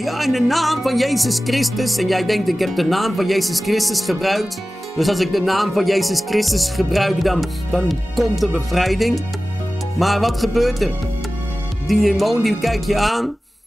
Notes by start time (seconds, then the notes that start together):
Already playing: A#2 F#3 G#3 A#3 D4 F#4 G#4 B4
0.29 D4
0.76 F#4
1.23 A#2 A#3 D4 F#4 G#4
1.27 B4
1.72 G#3
2.19 F#4
2.65 F#3 C#4 F4 G#4
2.69 A#4
3.15 A#3
3.62 G#4
4.10 D#4
4.35 F4
4.57 F#4 A#4
4.83 G#4
5.03 F#3 C#4 F4 G#4
5.08 C5
5.14 C#5
5.52 A#3
5.79 G#4 F5
6.00 G#4 C#5 A#5
6.27 A#4 F#5
6.47 B1 B2 B3 D#4 A#4 C#5 D#5 F#5 A#5, kick, closed hi-hat
6.73 A#3
6.95 D#3 F#3, closed hi-hat
7.20 B1 D#3 A#3 B3 C#4 A#4, kick, cross-stick
7.24 C#5
7.28 D#4
7.43 D#4, cross-stick, closed hi-hat
7.68 A#3
7.91 A#1 D#4, kick
8.16 A#3
8.38 closed hi-hat
8.64 A#3
8.86 F#2 F#3, kick, closed hi-hat
9.02 closed hi-hat
9.11 A#3
9.18 closed hi-hat
9.33 D#4, cross-stick, closed hi-hat
9.59 A#3 F#4 D#5
9.81 D#4 B4 G#5, closed hi-hat
10.07 A#3 A#4 F#5
10.27 D#1 D#3 F#3 A#3 F4 F#4 C#5 F5 C#6, kick, closed hi-hat
10.54 C#4
10.76 F#3, closed hi-hat
11.00 A#1 D#3 A#3 C#4 F4 F#4, kick, cross-stick
11.05 C#5
11.24 F4, cross-stick, closed hi-hat
11.50 F#1 C#4
11.72 D#2 F4, kick
11.98 C#4
12.19 D#3 D#6, closed hi-hat
12.45 C#4
12.66 D#1 D#3 F#3 A#3 F4 F#4 C#5, kick, closed hi-hat
12.83 closed hi-hat
12.93 C#4
12.99 closed hi-hat